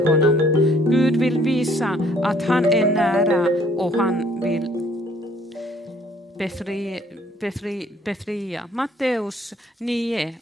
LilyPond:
<<
  \new Staff \with { instrumentName = "Marimba" } { \time 12/8 \key f \dorian \tempo 4. = 124 bes'8 aes'8 bes'8 g'4 r2. r8 | r2 d''8 ees''8 f''8 d''8 c''8 c''4. | bes'4. d''4 r2. r8 | r2 c''8 ees''8 d''8 c''8 bes'4 r8 aes'8 |
g'1~ g'4 r4 | }
  \new Staff \with { instrumentName = "Kalimba" } { \time 12/8 \key f \dorian << { r8 c''4 ees'4 f'4 ees'4. r4 | r8 d''4 f'4 g'4 f'4. r4 | r8 g''4 bes'4 c''4 bes'4. r4 | r8 d''4 f'4 g'4 f'4. r4 |
r8 c''4 ees'4 f'4. r2 | } \\ { ees4 r8 ees4 bes4 r8 ees'4 g'4 | f4 r8 f4 c'4 r8 f'4 aes'4 | bes4 r8 bes4 f'4 r8 bes'4 d''4 | f4 r8 f4 c'4 r8 f'4 aes'4 |
ees4 r8 ees4 bes4 r8 ees'4 g'4 | } >> }
>>